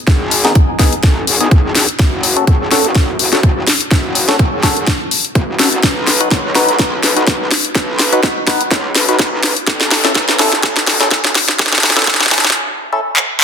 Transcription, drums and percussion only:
0.07 kick loud
0.07 snare medium
0.07 closed hi-hat medium
0.31 open hi-hat loud
0.45 snare soft
0.45 closed hi-hat medium
0.55 kick loud
0.55 closed hi-hat medium
0.79 kick medium
0.79 snare medium
0.79 open hi-hat loud
0.93 closed hi-hat medium
1.03 kick loud
1.03 snare medium
1.03 closed hi-hat medium
1.27 open hi-hat loud
1.41 closed hi-hat medium
1.51 kick loud
1.51 closed hi-hat medium
1.75 snare medium
1.75 open hi-hat loud
1.89 closed hi-hat medium
1.99 kick loud
1.99 snare medium
1.99 closed hi-hat medium
2.23 open hi-hat loud
2.37 closed hi-hat medium
2.47 kick loud
2.47 closed hi-hat soft
2.71 snare medium
2.71 open hi-hat loud
2.85 closed hi-hat medium
2.95 kick loud
2.95 snare medium
2.95 closed hi-hat medium
3.19 open hi-hat loud
3.33 snare soft
3.33 closed hi-hat medium
3.43 kick loud
3.43 closed hi-hat soft
3.67 snare medium
3.67 open hi-hat loud
3.81 closed hi-hat medium
3.91 kick loud
3.91 snare medium
3.91 closed hi-hat medium
4.15 open hi-hat loud
4.29 snare medium
4.29 closed hi-hat medium
4.39 kick loud
4.39 closed hi-hat soft
4.63 kick medium
4.63 snare medium
4.63 open hi-hat loud
4.77 closed hi-hat medium
4.87 kick loud
4.87 snare medium
4.87 closed hi-hat soft
5.11 open hi-hat loud
5.25 closed hi-hat medium
5.35 kick loud
5.35 closed hi-hat soft
5.59 snare medium
5.59 open hi-hat loud
5.72 closed hi-hat medium
5.83 kick loud
5.83 snare medium
5.83 closed hi-hat medium
6.07 snare medium
6.07 open hi-hat loud
6.21 closed hi-hat medium
6.31 kick loud
6.31 snare medium
6.31 closed hi-hat soft
6.55 snare medium
6.55 open hi-hat loud
6.68 closed hi-hat medium
6.79 kick loud
6.79 snare medium
6.79 closed hi-hat soft
7.03 snare medium
7.03 open hi-hat loud
7.17 closed hi-hat medium
7.27 kick loud
7.27 snare medium
7.27 closed hi-hat soft
7.51 snare medium
7.51 open hi-hat loud
7.65 closed hi-hat medium
7.75 kick loud
7.75 snare medium
7.75 closed hi-hat medium
7.99 snare medium
7.99 open hi-hat loud
8.13 closed hi-hat medium
8.23 kick loud
8.23 snare medium
8.23 closed hi-hat medium
8.47 kick medium
8.47 snare medium
8.47 open hi-hat loud
8.61 closed hi-hat medium
8.71 kick loud
8.71 snare medium
8.71 closed hi-hat medium
8.95 snare medium
8.95 open hi-hat loud
9.09 closed hi-hat medium
9.19 kick loud
9.19 snare medium
9.19 closed hi-hat soft
9.43 snare medium
9.43 open hi-hat loud
9.57 closed hi-hat medium
9.67 kick loud
9.67 snare medium
9.67 closed hi-hat medium
9.80 snare medium
9.91 snare medium
9.91 open hi-hat loud
10.05 snare medium
10.05 closed hi-hat medium
10.15 kick loud
10.15 snare medium
10.15 closed hi-hat medium
10.28 snare medium
10.39 snare medium
10.39 open hi-hat loud
10.52 snare medium
10.52 closed hi-hat medium
10.63 kick loud
10.63 snare medium
10.63 closed hi-hat medium
10.76 snare medium
10.87 snare medium
10.87 open hi-hat loud
11.00 snare medium
11.00 closed hi-hat medium
11.11 kick loud
11.11 snare medium
11.11 closed hi-hat medium
11.24 snare medium
11.35 snare loud
11.35 open hi-hat loud
11.48 snare medium
11.48 closed hi-hat medium
11.59 kick loud
11.59 snare loud
11.59 closed hi-hat medium
11.66 snare medium
11.72 snare medium
11.78 snare medium
11.83 snare loud
11.83 open hi-hat loud
11.90 snare medium
11.97 snare medium
11.97 closed hi-hat medium
12.02 snare medium
12.07 kick loud
12.07 snare loud
12.07 closed hi-hat medium
12.14 snare medium
12.20 snare medium
12.26 snare medium
12.31 kick medium
12.31 snare loud
12.31 open hi-hat loud
12.38 snare loud
12.45 snare loud
12.45 closed hi-hat medium
12.50 snare loud
13.16 clap medium

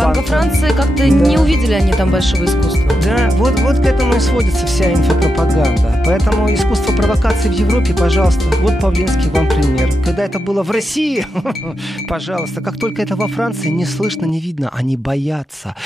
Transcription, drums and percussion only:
0.00 shaker medium
0.14 open hi-hat soft
0.14 claves medium
0.14 shaker soft
0.27 open hi-hat soft
0.27 shaker soft
0.42 open hi-hat soft
0.42 shaker soft
0.54 udu medium
0.54 claves medium
0.54 shaker medium
0.70 cross-stick medium
0.70 open hi-hat soft
0.70 shaker soft
0.82 open hi-hat medium
0.82 shaker soft
0.97 open hi-hat soft
0.97 claves medium
0.97 shaker soft
1.10 shaker medium
1.25 open hi-hat soft
1.25 shaker soft
1.36 kick loud
1.36 open hi-hat medium
1.36 shaker soft
1.53 claves medium
1.53 shaker soft
1.65 shaker medium
1.79 kick loud
1.79 open hi-hat soft
1.79 shaker soft
1.92 cross-stick medium
1.92 open hi-hat medium
1.92 claves medium
1.92 shaker soft
2.08 shaker soft
2.19 kick medium
2.19 shaker medium
2.35 open hi-hat soft
2.35 claves medium
2.35 shaker soft
2.47 open hi-hat soft
2.47 shaker soft
2.62 open hi-hat soft
2.62 udu medium
2.62 shaker soft
2.74 kick loud
2.74 claves medium
2.74 shaker medium
2.89 cross-stick medium
2.89 open hi-hat soft
2.89 udu medium
2.89 shaker soft
3.02 open hi-hat medium
3.02 shaker soft
3.18 open hi-hat soft
3.18 claves medium
3.18 shaker soft
3.30 shaker medium
3.45 open hi-hat soft
3.45 shaker soft
3.57 open hi-hat medium
3.57 claves medium
3.57 shaker soft
3.73 shaker soft
3.84 kick loud
3.84 shaker medium
4.00 open hi-hat soft
4.00 claves medium
4.00 shaker soft
4.12 cross-stick medium
4.12 open hi-hat medium
4.12 shaker soft
4.28 shaker soft
4.39 kick medium
4.39 claves medium
4.39 shaker medium
4.55 open hi-hat soft
4.55 shaker soft
4.67 open hi-hat medium
4.67 shaker soft
4.83 open hi-hat soft
4.83 claves medium
4.83 shaker soft
4.94 udu medium
4.94 shaker medium
5.10 cross-stick medium
5.10 open hi-hat soft
5.10 shaker soft
5.22 open hi-hat medium
5.22 claves medium
5.22 shaker soft
5.37 open hi-hat soft
5.37 shaker soft
5.50 shaker medium
5.65 open hi-hat soft
5.65 claves medium
5.65 shaker soft
5.76 kick loud
5.76 open hi-hat medium
5.76 shaker soft
5.93 shaker soft
6.04 claves medium
6.04 shaker medium
6.20 kick loud
6.20 open hi-hat soft
6.20 shaker soft
6.32 cross-stick medium
6.32 open hi-hat medium
6.32 shaker soft
6.48 claves medium
6.48 shaker soft
6.59 kick medium
6.59 shaker medium
6.75 open hi-hat soft
6.75 shaker soft
6.87 open hi-hat medium
6.87 claves medium
6.87 shaker soft
7.02 open hi-hat soft
7.02 udu medium
7.02 shaker soft
7.14 kick loud
7.14 shaker medium
7.30 cross-stick medium
7.30 open hi-hat soft
7.30 udu medium
7.30 claves medium
7.30 shaker soft
7.42 open hi-hat medium
7.42 shaker soft
7.58 open hi-hat soft
7.58 shaker soft
7.70 claves medium
7.70 shaker medium
7.85 open hi-hat soft
7.85 shaker soft
7.97 open hi-hat medium
7.97 shaker soft
8.13 open hi-hat soft
8.13 claves medium
8.13 shaker soft
8.24 kick loud
8.24 udu medium
8.24 shaker medium
8.40 open hi-hat soft
8.40 shaker soft
8.52 cross-stick medium
8.52 open hi-hat medium
8.52 claves medium
8.52 shaker soft
8.67 open hi-hat soft
8.67 shaker soft
8.79 kick medium
8.79 shaker medium
8.95 open hi-hat soft
8.95 claves medium
8.95 shaker soft
9.07 open hi-hat medium
9.07 shaker soft
9.23 open hi-hat soft
9.23 shaker soft
9.34 udu medium
9.34 claves medium
9.34 shaker medium
9.50 cross-stick medium
9.50 open hi-hat soft
9.50 shaker soft
9.63 open hi-hat medium
9.63 shaker soft
9.78 open hi-hat soft
9.78 claves medium
9.78 shaker soft
9.91 shaker medium
10.06 open hi-hat soft
10.06 shaker soft
10.33 claves medium
10.73 claves medium
11.16 claves medium
11.55 claves medium
11.98 claves medium
12.38 claves medium
12.81 claves medium
13.20 claves medium
13.63 claves medium
14.03 claves medium

